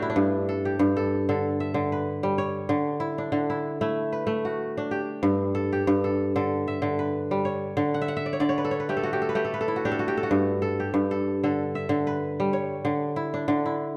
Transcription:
kora
Already playing: D3 A3 F#4 G4 A4 B4
0.02 E4
0.10 D4
0.16 G2
0.49 A4
0.65 G4
0.79 G2
0.97 A4
1.29 D3 A4
1.60 E5
1.74 D3
1.92 B4
2.23 G3
2.38 C#5
2.69 D3
3.00 E4
3.18 D4
3.32 D3
3.50 E4
3.81 A3 E4
4.12 B4
4.27 A3
4.45 F#4
4.77 D4
4.91 G4
5.23 G2
5.55 A4
5.72 G4
5.87 G2
6.04 A4
6.36 D3 A4
6.68 E5
6.82 D3
6.99 B4
7.31 G3
7.45 C#5
7.77 D3
7.94 F#5
8.01 E5
8.08 F#5
8.17 E5
8.26 D5
8.33 C#5
8.40 D3 D5
8.49 C#5
8.58 B4
8.64 A4
8.71 C#5
8.80 B4
8.89 A3 G4
8.97 A4
9.03 F#4
9.13 G4
9.22 A4
9.29 B4
9.35 A3 G4
9.45 A4
9.54 B4
9.61 A4
9.68 E4
9.76 F#4
9.85 D4 G4
9.92 A4
9.99 F#4
10.08 G4
10.17 A4
10.23 F#4
10.31 G2
10.62 A4
10.80 G4
10.94 G2
11.11 A4
11.44 D3 A4
11.75 E5
11.89 D3
12.07 B4
12.40 G3
12.53 C#5
12.85 D3
13.16 E4
13.34 D4
13.48 D3
13.66 E4

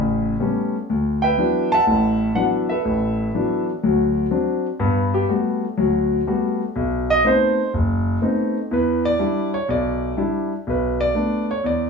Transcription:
grand piano
Already playing: A1 C#3
0.40 G3 A3 B3 C#4
0.90 D2
1.22 B4 E5 G5
1.38 E3 F#3 B3 D4
1.72 E5 F#5 A5
1.87 A1 A2
2.35 E3 F#3 B3 D4 F#5
2.69 A4 B4 E5
2.85 A1
3.34 E3 F#3 B3 D4
3.83 D2 F#3
4.31 F#3 C4 D4
4.80 G2 B3
5.14 G4
5.29 G3 A3 B3 F#4
5.77 D2 F#3
6.27 G3 A3 B3 F#4
6.76 B1
7.10 D#5
7.25 A3 B3 C4 D#4 C5
7.74 F#1
8.22 A3 B3 C4 D#4
8.71 E2 E3 B4
9.05 D5
9.19 G3 D4 E4
9.54 C#5
9.69 B1 D5
10.17 G3 D4 E4
10.67 B1 B4
11.01 D5
11.15 A3 B3 D4
11.51 C#5
11.64 E2 D5

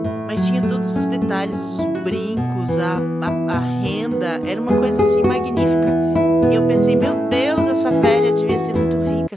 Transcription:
nylon-string guitar
0.04 A2
0.36 F#3
0.63 A3
0.96 C#4
1.22 A3
1.52 C#4
1.79 E4
1.95 F#4
2.11 A3
2.37 B2
2.68 E3
2.95 B3
3.27 E4
3.53 B2
3.85 D#3
4.11 B3
4.43 D#4
4.68 E2 G#3 B3 G#4
4.99 G#4
5.24 F#4
5.57 E3 E4
5.85 B3
6.15 E4
6.42 B2 B3
6.75 G#3
7.00 A2 A3 C#4 E4
7.31 C#4
7.58 E4
7.90 E3 C#4
8.03 G#4
8.49 F#4
8.74 E2 E4
9.07 C#4

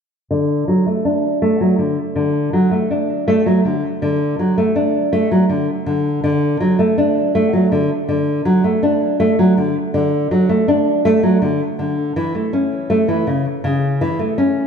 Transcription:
nylon-string guitar
0.31 D3
0.68 F#3
0.86 A3
1.05 D4
1.42 A3
1.61 F#3
1.79 D3
2.16 D3
2.53 F#3
2.71 A3
2.91 D4
3.28 A3
3.46 F#3
3.65 D3
4.02 D3
4.39 F#3
4.58 A3
4.76 D4
5.13 A3
5.31 F#3
5.49 D3
5.86 D3
6.24 D3
6.60 F#3
6.79 A3
6.98 D4
7.35 A3
7.53 F#3
7.72 D3
8.09 D3
8.45 F#3
8.64 A3
8.83 D4
9.20 A3
9.39 F#3
9.57 D3
9.94 D3
10.31 F#3
10.49 A3
10.68 D4
11.05 A3
11.23 F#3
11.42 D3
11.79 D3
12.16 E3
12.35 A3
12.53 C#4
12.90 A3
13.08 E3
13.27 C#3
13.64 C#3
14.01 E3
14.19 A3
14.38 C#4

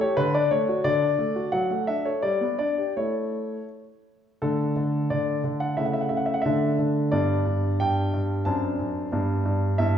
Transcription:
grand piano
0.01 G4 C#5
0.17 D3 B4
0.34 D4 D5
0.51 A3 C#5
0.69 F#4
0.84 D3 D5
1.02 D4
1.19 A3
1.36 F#4
1.52 F#3 F#5
1.71 A3
1.87 D4 E5
2.05 A4 C#5
2.22 G3 D5
2.41 B3
2.59 D4 D5
2.78 G4
2.97 A3 E4 C#5
4.42 D3 A3 D4 A4
4.76 D3
5.10 D3 D5
5.44 D3
5.60 F#5
5.77 C#3 A3 E4 E5
5.86 F#5
5.93 E5
6.01 F#5
6.09 C#3 E5
6.17 F#5
6.26 E5
6.34 F#5
6.42 D3 E5
6.46 A3 D4
6.79 D3
7.12 G2 B3 D4 D5
7.46 G2
7.80 G2 G5
8.13 G2
8.45 F#2 C4 D4 A5
8.79 F#2
9.12 G2 B3 D4
9.45 G2
9.78 G2 B3 E4 E5

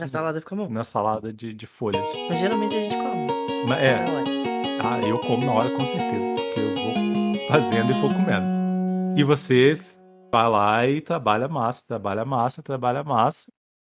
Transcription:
clean electric guitar
1.94 D#4 A#4
2.14 B3 G#4
2.33 A#3 F#4
2.52 C#4 A#4
2.71 D#4 G#4
2.90 A#3 F#4
3.29 C#4 A#4
3.48 C#4 A#4
3.67 B3 G#4
3.87 A#3 F#4
4.07 C#4 A#4
4.26 C#4 G#4
4.45 A#3 F#4
4.64 C#4 G#4
4.83 A#3 F#4
5.03 D#4 B4
5.22 B3 G#4
5.41 B3 F#4
5.60 C#4 A#4
5.80 B3 G#4
5.99 A#3 F#4
6.37 C#4 A#4
6.56 C#4 A#4
6.76 B3 G#4
6.96 G#3 F4
7.15 G#3 F4
7.34 C#4 G#4
7.53 A#3 F#4
7.72 G#3 F4
7.91 G#3 F4
8.10 F#3

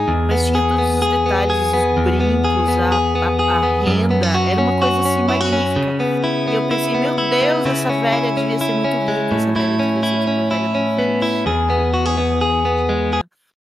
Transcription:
clean electric guitar
Already playing: D#4 G#4
0.08 E2
0.31 B3
0.55 G#4
0.78 B3
1.02 G#4
1.26 B3
1.50 G#4
1.73 B3
1.97 E2
2.20 B3
2.44 G#4
2.68 B3
2.92 G#4
3.15 B3
3.39 G#4
3.63 B3
3.87 F#2
4.11 B3
4.23 C#4
4.34 F#4
4.58 C#4
4.82 F#4
5.05 C#4
5.29 E4
5.41 F#4
5.53 C#4
5.76 C#3
6.00 B3
6.24 E4
6.47 B3
6.71 E4
6.95 B3
7.18 E4
7.42 B3
7.65 C#3 E4
7.89 C#4
8.13 E4
8.37 C#4
8.61 E4
8.84 C#4
9.08 G#3
9.32 A2
9.56 A2 E4
9.79 C#4
10.03 E4
10.27 C#4
10.51 E4
10.75 C#4
10.98 B3
11.22 E4
11.46 E2 G#4
11.70 B3
11.94 F#4
12.06 G#4
12.17 B3
12.41 G#4
12.65 B3
12.89 G#3
13.13 G#4

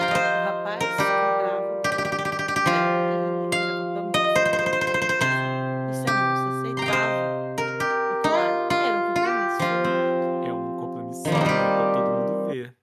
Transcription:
guzheng
Already playing: F3 G3 F4 G4 C6
0.01 G5 A#5
0.08 D#5 F5
0.15 C5
0.80 A#4
0.98 G3 G4
1.52 F4
1.84 G4
1.92 G4
1.98 G4
2.05 G4
2.12 G4
2.18 G4
2.25 G4
2.32 G4
2.39 G4
2.48 G4
2.56 G4
2.66 F3 F4
3.52 F5
4.14 D#5
4.35 C5
4.45 C5
4.53 C5
4.59 C5
4.66 C5
4.73 C5
4.81 C5
4.87 C5
4.94 C5
5.02 C5
5.09 C5
5.21 C3 C5
6.07 G4
6.77 A#5 C6
6.82 F5 G5
6.88 D#5
6.93 C5
7.58 A#4
7.80 G4
8.24 F4
8.70 F4
9.16 G4
9.59 F3 F4
9.84 C4
11.25 D#3 F3
11.32 G3 A#3
11.37 C4 D#4
11.45 G3 F4 G4

